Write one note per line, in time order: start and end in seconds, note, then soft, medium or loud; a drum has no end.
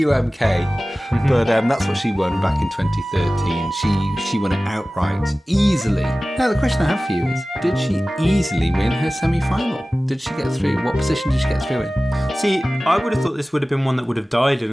0.10 0.26 G#1 loud
0.44 0.74 G1 loud
0.44 0.79 A#3 loud
0.44 0.80 B3 medium
0.44 0.80 D4 medium
0.44 0.80 F4 loud
0.44 0.93 G5 loud
0.78 0.93 G3 medium
0.78 0.94 B3 medium
0.78 0.94 F4 medium
0.78 0.94 A#4 medium
0.96 1.51 G5 medium
0.96 muted picked electric bass stroke medium
1.12 1.42 G1 medium
1.12 1.30 A#3 medium
1.12 1.30 B3 medium
1.12 1.30 D4 medium
1.12 1.30 G4 medium
1.46 1.66 G3 medium
1.46 1.67 B3 medium
1.46 1.55 D4 soft
1.46 1.55 F4 soft
1.46 1.67 F4 medium
1.46 1.67 A#4 medium
1.46 1.83 F5 medium
1.80 1.95 G2 loud
1.80 1.95 G3 medium
1.80 1.98 A#3 medium
1.80 1.98 B3 medium
1.80 1.95 B3 medium
1.80 1.98 D4 medium
1.80 1.96 F4 medium
1.80 1.98 G4 medium
1.80 1.96 A#4 medium
1.80 2.18 G5 loud
2.13 2.22 D4 soft
2.13 2.22 G4 soft
2.13 2.81 A#5 loud
2.13 muted picked electric bass stroke medium
2.31 2.47 G2 loud
2.31 2.57 A#3 medium
2.31 2.57 B3 medium
2.31 2.57 D4 medium
2.31 2.58 F4 medium
2.48 2.63 D2 medium
2.81 2.97 G#1 medium
2.81 2.90 D4 soft
2.81 2.90 F4 soft
2.81 5.15 B5 loud
3.15 3.46 G1 loud
3.15 3.51 G3 loud
3.15 3.51 B3 medium
3.15 3.51 D4 medium
3.15 3.60 D4 loud
3.15 3.60 F4 loud
3.15 3.51 G4 loud
3.15 3.60 B4 loud
3.50 3.64 G3 medium
3.50 3.64 B3 medium
3.50 3.65 F4 medium
3.50 3.65 A#4 medium
3.67 muted picked electric bass stroke soft
3.83 4.13 G1 loud
3.83 4.01 A#3 medium
3.83 4.01 B3 medium
3.83 4.01 D4 medium
3.83 4.01 G4 loud
4.17 4.32 G3 medium
4.17 4.32 B3 medium
4.17 4.26 D4 soft
4.17 4.32 F4 medium
4.17 4.26 G4 soft
4.17 4.32 A#4 medium
4.51 4.66 G2 loud
4.51 4.66 G3 medium
4.51 4.69 A#3 medium
4.51 4.69 B3 medium
4.51 4.66 B3 medium
4.51 4.69 D4 medium
4.51 4.69 F4 loud
4.51 4.67 F4 loud
4.51 4.67 A#4 medium
4.85 4.93 D4 soft
4.85 4.94 F4 soft
4.85 muted picked electric bass stroke soft
5.02 5.17 G2 medium
5.02 5.29 A#3 medium
5.02 5.29 B3 medium
5.02 5.29 D4 medium
5.02 5.29 F4 medium
5.20 5.34 D2 loud
5.20 5.29 A#4 medium
5.53 5.68 C#2 loud
5.53 5.61 D4 soft
5.53 5.62 G4 soft
5.53 5.83 C5 loud
5.81 5.91 F5 medium
5.87 6.17 C2 loud
5.87 6.22 D#5 loud
6.04 6.39 A#3 loud
6.04 6.39 D4 medium
6.04 6.39 D#4 medium
6.04 6.39 G4 loud
6.22 6.36 A#3 medium
6.22 6.36 D#4 loud
6.22 6.36 G4 medium
6.22 6.36 D5 medium
6.22 6.93 D#5 loud
6.38 muted picked electric bass stroke soft
6.55 6.85 C2 medium
6.71 7.15 A#3 medium
6.71 7.15 D4 medium
6.71 7.15 D#4 medium
6.71 7.15 G4 medium
6.89 7.03 A#3 medium
6.89 7.03 D#4 medium
6.89 7.04 G4 medium
6.89 7.04 D5 loud
6.89 7.27 G5 loud
7.23 7.37 C3 loud
7.23 7.60 F5 loud
7.55 7.82 A#3 medium
7.55 7.82 D4 medium
7.55 7.82 D#4 medium
7.55 7.82 G4 loud
7.55 7.91 D#5 loud
7.55 muted picked electric bass stroke soft
7.73 7.88 C3 medium
7.73 7.85 D#4 medium
7.73 7.86 G4 medium
7.73 7.85 A#4 medium
7.90 8.05 G2 loud
7.90 8.28 D#5 loud
8.07 8.24 A#3 medium
8.07 8.24 D4 medium
8.07 8.24 D#4 medium
8.07 8.24 F4 medium
8.24 8.39 C#2 loud
8.24 8.46 D#4 loud
8.24 8.47 G4 loud
8.24 8.47 A#4 loud
8.24 8.62 F5 loud
8.40 8.49 D#4 soft
8.40 8.49 G4 soft
8.58 8.87 C2 loud
8.58 9.95 G5 loud
8.74 9.09 A#3 medium
8.74 9.09 D4 medium
8.74 9.09 D#4 medium
8.74 9.09 F4 loud
8.91 9.06 A#3 medium
8.91 9.06 D#4 loud
8.91 9.06 G4 medium
8.91 9.07 D5 medium
9.08 muted picked electric bass stroke medium
9.25 9.55 C2 loud
9.42 9.86 A#3 loud
9.42 9.86 D4 medium
9.42 9.86 D#4 medium
9.42 9.86 G4 loud
9.58 9.79 A#3 medium
9.58 9.79 D#4 loud
9.58 9.79 G4 medium
9.58 9.80 D5 loud
9.93 10.08 C3 loud
10.26 10.53 A#3 loud
10.26 10.53 D4 medium
10.26 10.53 D#4 medium
10.26 10.53 A#4 loud
10.26 muted picked electric bass stroke soft
10.44 10.59 C3 medium
10.44 10.55 D#4 medium
10.44 10.55 G4 medium
10.44 10.54 A#4 medium
10.60 10.75 G2 loud
10.60 10.97 A#4 medium
10.77 10.95 A#3 medium
10.77 10.95 D4 medium
10.77 10.95 D#4 medium
10.77 10.95 A#4 medium
10.94 11.09 C#2 medium
10.94 11.16 D#4 loud
10.94 11.16 G4 loud
10.94 11.16 A#4 loud
10.94 11.31 C5 loud
11.11 11.19 D#4 soft
11.11 11.20 G4 soft
11.28 11.58 C2 loud
11.28 11.63 D#5 loud
11.44 11.80 A#3 medium
11.44 11.80 D4 medium
11.44 11.80 D#4 medium
11.44 11.80 G4 loud
11.61 11.76 A#3 medium
11.61 11.76 D#4 loud
11.61 11.77 G4 medium
11.61 11.77 D5 medium
11.61 12.33 D#5 loud
11.79 muted picked electric bass stroke medium
11.96 12.26 C2 loud
12.12 12.56 A#3 medium
12.12 12.56 D4 medium
12.12 12.56 D#4 medium
12.12 12.56 G4 medium
12.29 12.44 A#3 medium
12.29 12.44 D#4 medium
12.29 12.45 G4 medium
12.29 12.45 D5 medium
12.29 12.67 G5 loud
12.63 12.79 C3 loud
12.63 12.75 A#3 medium
12.63 12.75 D#4 medium
12.63 12.75 G4 medium
12.63 12.75 D5 medium
12.63 12.98 F5 loud
12.80 13.01 A#3 medium
12.80 13.01 D#4 medium
12.80 13.01 G4 medium
12.80 13.00 D5 medium
12.96 13.23 A#3 medium
12.96 13.23 D4 medium
12.96 13.23 D#4 medium
12.96 13.23 A#4 loud
12.96 13.27 D#5 medium
12.96 muted picked electric bass stroke medium
13.14 13.27 C3 loud
13.14 13.25 D#4 medium
13.14 13.26 G4 medium
13.14 13.26 A#4 loud